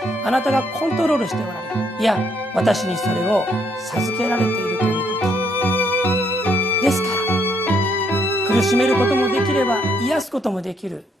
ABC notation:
X:1
M:12/8
L:1/8
Q:3/8=47
K:Dmix
V:1 name="Violin"
c'2 b a2 g f2 a d'2 c' | [K:D] d'2 e' d' c'2 b e' d' c' b2 |]
V:2 name="Viola"
d3 c6 A3 | [K:D] B3 A3 G6 |]
V:3 name="Violin"
F F F F F F F F F F F F | [K:D] F F F F F F E E E E E E |]
V:4 name="Cello" clef=bass
A,, A,, A,, A,, A,, A,, A,, A,, A,, A,, A,, A,, | [K:D] F,, F,, F,, F,, F,, F,, G,, G,, G,, G,, G,, G,, |]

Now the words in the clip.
あなたがコントロールしておられる。いや私にそれを授けられているということ。ですから苦しめることもできれば癒すこともできる